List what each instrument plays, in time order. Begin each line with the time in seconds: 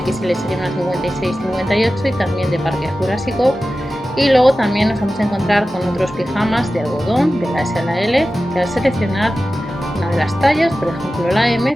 Already playing: nylon-string guitar A3 C4 F#4, celesta C6
0.05 nylon-string guitar A2, pandeiro
0.21 nylon-string guitar A3 C4 F#4, cavaquinho A4 C5 F#5, pandeiro
0.34 cavaquinho D4 A4 C5 F#5, celesta A5, pandeiro
0.48 nylon-string guitar D3, cavaquinho A4 C5 F#5, pandeiro
0.64 nylon-string guitar D3 A3 C4 F#4, cavaquinho D4 A4 C5 F#5, pandeiro
0.80 celesta A#5, pandeiro
0.93 cavaquinho D4 A4 C5 F#5, celesta A5, pandeiro
1.07 nylon-string guitar D3 A3 C4 F#4, cavaquinho D4 A4 C5 F#5, pandeiro
1.24 nylon-string guitar A2, celesta D6, pandeiro
1.40 nylon-string guitar A3 C4 F#4, cavaquinho A4 C5 F#5, pandeiro
1.53 cavaquinho D4 A4 C5 F#5, celesta C6, pandeiro
1.66 nylon-string guitar A2 D4 F4 A#4, cavaquinho A4 C5 F#5, celesta A#5, pandeiro
1.83 nylon-string guitar G2 G3, cavaquinho G4 A#4 D5 F5, pandeiro
1.99 pandeiro
2.12 celesta D6, pandeiro
2.25 nylon-string guitar G2 D4 F4 A#4, cavaquinho G4 A#4 D5 F5, pandeiro
2.42 nylon-string guitar D3, pandeiro
2.58 nylon-string guitar D4 F4 A#4, cavaquinho A#4 D5 F5, pandeiro
2.71 cavaquinho G4 A#4 D5 F5, celesta A#5, pandeiro
2.85 nylon-string guitar G2, cavaquinho A#4 D5 F5, pandeiro
3.02 nylon-string guitar G3 D4 F4 A#4, cavaquinho G4 A#4 D5 F5, pandeiro
3.18 celesta G5, pandeiro
3.31 cavaquinho G4 A#4 D5 F5, celesta F5, pandeiro
3.44 nylon-string guitar G3 D4 F4 A#4, cavaquinho G4 A#4 D5 F5, pandeiro
3.61 nylon-string guitar D3, celesta C6, pandeiro
3.77 nylon-string guitar D4 F4 A#4, cavaquinho A#4 D5 F5, pandeiro
3.90 cavaquinho G4 A#4 D5 F5, celesta A#5, pandeiro
4.03 nylon-string guitar B2, cavaquinho A#4 D5 F5, celesta A5, pandeiro
4.20 nylon-string guitar C3 A#3 D#4 G4, cavaquinho D#4 A#4 C5 D#5, pandeiro
4.36 pandeiro
4.49 celesta G5, pandeiro
4.63 nylon-string guitar C3 A#3 D#4 G4, cavaquinho D#4 A#4 C5 D#5, celesta A#5, pandeiro
4.80 nylon-string guitar G2 G3, pandeiro
4.95 nylon-string guitar A#3 D#4 G4, cavaquinho A#4 C5 D#5, pandeiro
5.08 cavaquinho D#4 A#4 C5 D#5, celesta A5, pandeiro
5.22 nylon-string guitar C3, cavaquinho A#4 C5 D#5, celesta G5, pandeiro
5.39 nylon-string guitar F2 D#3 F3 A3 C4, cavaquinho F4 A4 C5 D#5, celesta A5, pandeiro
5.55 pandeiro
5.67 cavaquinho F4 A4 C5 D#5, pandeiro
5.81 nylon-string guitar D#3 F3 A3 C4, cavaquinho F4 A4 C5 D#5, pandeiro
5.98 nylon-string guitar C3 D3, celesta C6, pandeiro
6.13 nylon-string guitar D#3 A3 C4, cavaquinho A4 C5 D#5, pandeiro
6.26 nylon-string guitar C3, cavaquinho F4 A4 C5 D#5, celesta A#5, pandeiro
6.40 nylon-string guitar F3 A3 D4, cavaquinho A4 C5 D#5, celesta A5, pandeiro
6.57 nylon-string guitar A#2, cavaquinho D5 F5 A#5, pandeiro
6.72 pandeiro
6.85 celesta C6, pandeiro
6.99 nylon-string guitar A#2 F3 A3 D4, cavaquinho A4 D5 F5 A#5, pandeiro
7.16 nylon-string guitar F2 F3, pandeiro
7.31 nylon-string guitar F3 A3 D4, cavaquinho D5 F5 A#5, pandeiro
7.44 cavaquinho A4 D5 F5 A#5, celesta A#5, pandeiro
7.58 nylon-string guitar A#2, cavaquinho D5 F5 A#5, pandeiro
7.75 nylon-string guitar A#2 F3 A3 D4, cavaquinho A4 D5 F5 A#5, pandeiro
7.91 celesta G5, pandeiro
8.04 cavaquinho A4 D5 F5 A#5, celesta F5, pandeiro
8.18 nylon-string guitar F3 A3 A#3 D4, cavaquinho A4 D5 F5 A#5, pandeiro
8.34 nylon-string guitar F2 F3, celesta A#5, pandeiro
8.50 nylon-string guitar F3 A3 D4, cavaquinho D5 F5 A#5, pandeiro
8.63 cavaquinho A4 D5 F5 A#5, celesta A5, pandeiro
8.77 nylon-string guitar A#2 F3 B3 D4, cavaquinho D5 F5 A#5, celesta G5, pandeiro
8.94 nylon-string guitar G2, cavaquinho D4 G4 B4 F5, pandeiro
9.09 pandeiro
9.22 celesta B5, pandeiro
9.36 nylon-string guitar G2 F3 B3 D4, cavaquinho D4 G4 B4 F5, pandeiro
9.53 nylon-string guitar D3, pandeiro
9.68 nylon-string guitar F3 B3 D4, cavaquinho G4 B4 F5, pandeiro
9.76 celesta D6
9.81 cavaquinho D4 G4 B4 F5, celesta C6, pandeiro
9.95 nylon-string guitar G2, cavaquinho G4 B4 F5, pandeiro
10.12 nylon-string guitar G2 F3 B3 D4, cavaquinho D4 G4 B4 F5, pandeiro
10.27 celesta D6, pandeiro
10.40 cavaquinho D4 G4 B4 F5, celesta G5, pandeiro
10.54 nylon-string guitar F3 G3 B3 D4, cavaquinho D4 G4 B4 F5, pandeiro
10.71 nylon-string guitar D3, celesta D6, pandeiro
10.86 nylon-string guitar F3 B3 D4, cavaquinho G4 B4 F5, pandeiro
10.99 cavaquinho D4 G4 B4 F5, celesta C6, pandeiro
11.13 nylon-string guitar B2 E3 D4, cavaquinho G4 B4 F5, celesta B5, pandeiro
11.30 nylon-string guitar C3, cavaquinho E4 B4 C5 E5, pandeiro
11.46 pandeiro
11.59 celesta D6, pandeiro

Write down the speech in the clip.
XL sería una 56-58 y también de Parque Jurásico. Y luego también nos vamos a encontrar con otros pijamas de algodón de la S a la L, que al seleccionar una de las tallas, por ejemplo la M,